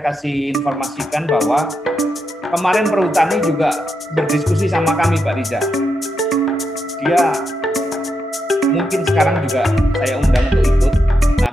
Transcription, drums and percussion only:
0.55 cabasa soft
0.72 darbuka ka soft
0.83 cabasa medium
1.00 darbuka ka medium
1.00 cabasa soft
1.12 cabasa soft
1.41 cabasa medium
1.58 cabasa soft
1.70 cabasa soft
1.86 darbuka tek medium
1.99 cabasa medium
2.16 cabasa soft
2.28 cabasa soft
2.44 darbuka ka medium
2.44 darbuka tek soft
2.57 cabasa medium
2.73 darbuka ka soft
2.73 cabasa soft
2.86 cabasa soft
3.02 darbuka ka medium
3.15 cabasa medium
3.31 darbuka ka medium
3.31 cabasa soft
3.43 cabasa soft
3.72 cabasa medium
3.88 cabasa soft
4.01 cabasa soft
4.17 darbuka ka soft
4.17 darbuka tek medium
4.30 cabasa medium
4.46 darbuka dum medium
4.46 cabasa soft
4.59 cabasa soft
4.76 darbuka tek medium
4.87 cabasa medium
5.04 darbuka tek medium
5.04 darbuka dum medium
5.04 cabasa soft
5.16 cabasa soft
5.33 darbuka ka soft
5.45 cabasa medium
5.61 darbuka ka medium
5.61 cabasa soft
5.74 cabasa soft
6.02 cabasa medium
6.19 cabasa soft
6.31 cabasa soft
6.48 darbuka tek soft
6.60 cabasa medium
6.77 cabasa soft
6.89 cabasa soft
7.05 darbuka ka medium
7.05 darbuka tek medium
7.18 cabasa medium
7.34 darbuka ka soft
7.34 cabasa soft
7.46 cabasa soft
7.64 darbuka ka medium
7.75 cabasa medium
7.92 darbuka ka medium
7.92 cabasa soft
8.04 cabasa soft
8.33 cabasa medium
8.50 cabasa soft
8.62 cabasa soft
8.79 darbuka ka soft
8.79 darbuka tek medium
8.91 cabasa medium
9.08 darbuka dum medium
9.08 cabasa soft
9.20 cabasa soft
9.36 darbuka tek medium
9.49 cabasa medium
9.65 darbuka tek medium
9.65 darbuka dum loud
9.65 cabasa soft
9.78 kick loud
9.78 cabasa soft
9.94 darbuka ka medium
10.06 cabasa medium
10.23 darbuka ka medium
10.23 cabasa soft
10.36 finger snap medium
10.36 kick medium
10.36 cabasa soft
10.64 cabasa medium
10.81 cabasa soft
10.93 kick medium
10.93 cabasa soft
11.10 darbuka tek soft
11.22 cabasa medium
11.39 cabasa soft

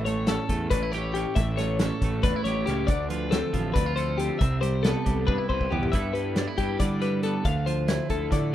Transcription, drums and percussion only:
0.06 closed hi-hat medium
0.27 snare loud
0.27 closed hi-hat medium
0.49 kick medium
0.49 closed hi-hat medium
0.71 kick medium
0.71 closed hi-hat medium
0.93 snare soft
0.93 closed hi-hat medium
1.15 closed hi-hat medium
1.36 kick loud
1.36 closed hi-hat medium
1.58 snare soft
1.58 closed hi-hat medium
1.79 snare loud
1.79 closed hi-hat medium
2.02 kick medium
2.02 closed hi-hat medium
2.23 kick loud
2.23 closed hi-hat medium
2.45 snare soft
2.45 closed hi-hat soft
2.67 snare soft
2.67 closed hi-hat medium
2.88 kick loud
2.88 closed hi-hat medium
3.10 closed hi-hat medium
3.32 snare loud
3.32 closed hi-hat medium
3.54 kick medium
3.54 closed hi-hat medium
3.76 kick loud
3.76 closed hi-hat medium
3.97 closed hi-hat medium
4.19 closed hi-hat medium
4.41 kick loud
4.41 closed hi-hat medium
4.63 closed hi-hat medium
4.84 snare loud
4.84 closed hi-hat medium
5.06 kick medium
5.06 closed hi-hat medium
5.28 kick loud
5.50 kick medium
5.61 kick medium
5.72 floor tom medium
5.83 floor tom medium
5.93 kick medium
5.93 closed hi-hat medium
6.15 closed hi-hat soft
6.36 snare medium
6.36 closed hi-hat medium
6.58 kick medium
6.58 closed hi-hat medium
6.80 kick medium
6.80 snare soft
6.80 closed hi-hat medium
7.02 snare soft
7.02 closed hi-hat soft
7.23 closed hi-hat medium
7.45 kick medium
7.45 closed hi-hat medium
7.67 closed hi-hat medium
7.88 snare medium
7.88 closed hi-hat medium
8.10 kick medium
8.10 closed hi-hat medium
8.32 kick medium
8.32 snare soft
8.32 closed hi-hat medium

